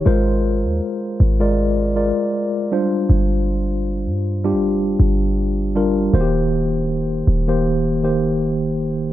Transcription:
X:1
M:4/4
L:1/16
Q:"Swing 16ths" 1/4=79
K:Eb
V:1 name="Tine electric piano"
[A,FBc]4- [A,FBc] z2 [A,FBd]2 z [A,FBd]4 [G,DFc]2- | [G,DFc]4 z3 [G,DFG]4- [G,DFG] z2 [G,DFB] z | [E,B,_G=Gc]4- [E,B,_G=Gc] z2 [E,B,Gc]2 z [E,B,Gc]4 z2 |]
V:2 name="808-style bass" clef=bass
A,,,3 E,, z2 A,,,4- A,,, z4 z | G,,,4- G,,, G,,2- G,,/2 G,,,2- G,,,/2 G,,,6 | E,,,6 E,,,8- E,,,2 |]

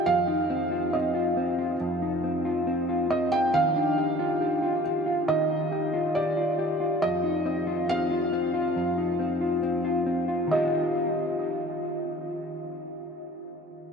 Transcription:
X:1
M:4/4
L:1/16
Q:1/4=69
K:Eb
V:1 name="Felt piano"
f4 e4 z6 e g | f6 z2 e4 d4 | e4 f8 z4 | e16 |]
V:2 name="Clean electric guitar"
F,, E C F C F C F F,, E C F C F C F | E, D G F G F G F E,2 G F G F G F | F,, E C F C F C F F,, E C F C F C F | [E,FG]16 |]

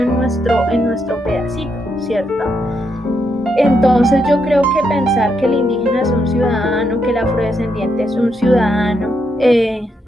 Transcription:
X:1
M:4/4
L:1/8
Q:"Swing" 1/4=101
K:Eblyd
V:1 name="Grand piano"
d f =e d _e3 A- | A z2 f ^f g a c' | (3b g d B c [B=B] ^G _B =B | c6 z [Ee] |]
V:2 name="Grand piano" clef=bass
[E,,G,]2 [G,DE] z B,,,2 [G,DE] z | A,,,2 [G,A,C] z [D,,^F,]2 [F,CD] z | [G,,G,]2 [G,B,F] z [=E,,^G,]2 [G,D=E] z | A,,,2 [A,CG] z [D,,^F,]2 [CD^F] z |]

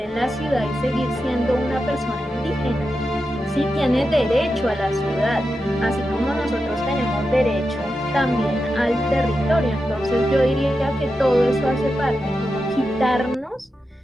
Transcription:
X:1
M:3/4
L:1/8
Q:1/4=54
K:Dm
V:1 name="Violin section"
d f d f d f | d e d e d e | f d f d f d | e ^c e c e c |]
V:2 name="Violin section"
A F A F A F | G E G E G E | F D F D F D | G A G A G A |]
V:3 name="Viola section" clef=bass
F, A, F, A, F, A, | G, B, G, B, G, B, | F, A, F, A, F, A, | G, A, G, A, G, A, |]
V:4 name="Cello section" clef=bass
D,,2 D,,2 D,,2 | D,,2 D,,2 D,,2 | D,,2 D,,2 D,,2 | D,,2 D,,2 D,,2 |]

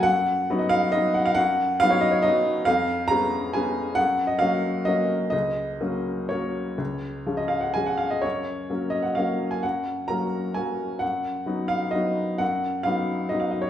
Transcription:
X:1
M:3/4
L:1/16
Q:1/4=132
K:F#
V:1 name="Upright piano"
f4- f d e2 d2 f e | f4 e c d c d4 | e4 a4 g4 | f3 d e4 d4 |
d8 c4- | c4- c d e f g f e d | c6 d f e3 g | f4 a4 g4 |
f6 e2 d4 | f4 e4 d e d c |]
V:2 name="Upright piano"
F,,4 [F,B,D]4 [F,B,D]4 | F,,4 [F,B,D]4 [F,B,D]4 | E,,4 [G,B,C]4 [G,B,C]4 | F,,4 [F,A,C]4 [F,A,C]4 |
C,,4 [F,A,C]4 [F,A,C]4 | C,,4 [E,G,C]4 [E,G,C]4 | F,,4 [F,A,C]4 [F,A,C]4 | F,,4 [F,A,C]4 [F,A,C]4 |
F,,4 [F,B,D]4 [F,B,D]4 | F,,4 [F,B,D]4 [F,B,D]4 |]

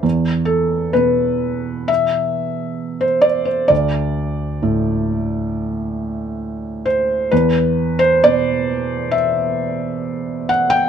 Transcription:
X:1
M:4/4
L:1/16
Q:1/4=66
K:Dmix
V:1 name="Felt piano"
z2 A2 B4 e4- e c d c | d12- d2 c2 | B3 c d4 e6 f g |]
V:2 name="Felt piano" clef=bass
E,,4 B,,12 | D,,4 A,,12 | E,,4 B,,12 |]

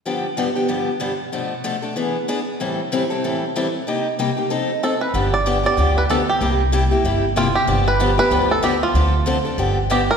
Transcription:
X:1
M:4/4
L:1/8
Q:"Swing" 1/4=189
K:Gmix
V:1 name="Five-string banjo"
z8 | z8 | z8 | z6 A B- |
B d2 d2 B A G- | G6 F G- | G B2 B2 A G F- | F6 G _B |]
V:2 name="Steel-string acoustic guitar"
[G,,D,F,B,DG] z [G,,D,F,B,DG] [F,B,DG] [G,,D,F,B,DG] z [G,,D,F,B,DG] z | [B,,F,A,DA] z [B,,F,A,DA] [A,DA] [E,B,D^G] z [E,B,DG] z | [A,,E,G,CEA] z [A,,E,G,CEA] [G,CEA] [A,,E,G,CEA] z [A,,E,G,CEA] z | [C,G,_B,_EG] z [C,G,B,EG] [B,EG] [F,CEA] z [F,CEA] z |
[D,F,B,DG] z [D,F,B,DG] [B,DG] [D,F,B,DG] z [D,F,B,DG] z | [C,G,_B,EG] z [C,G,B,EG] [B,EG] [C,G,B,EG] z [C,G,B,EG] z | [D,F,B,DG] z [D,F,B,DG] [B,DG] [D,F,B,DG] z [D,F,B,DG] z | [D,F,CDA] z [D,F,CDA] [CDA] [D,F,B,DG] z [D,F,B,DG] z |]
V:3 name="Upright bass" clef=bass
z8 | z8 | z8 | z8 |
G,,,4 D,,4 | C,,4 G,,,4 | G,,,4 D,,4 | D,,4 G,,,4 |]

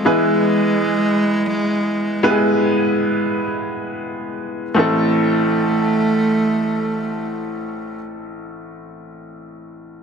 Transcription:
X:1
M:4/4
L:1/8
Q:1/4=46
K:Ephr
V:1 name="Upright piano"
[^G,B,E^GB]4 [G,B,E=G^GB]4 | [A,CEA]8 |]
V:2 name="Upright piano" clef=bass
E,3 z4 z | A,,,8 |]
V:3 name="Cello" clef=bass
^G,6 z2 | A,8 |]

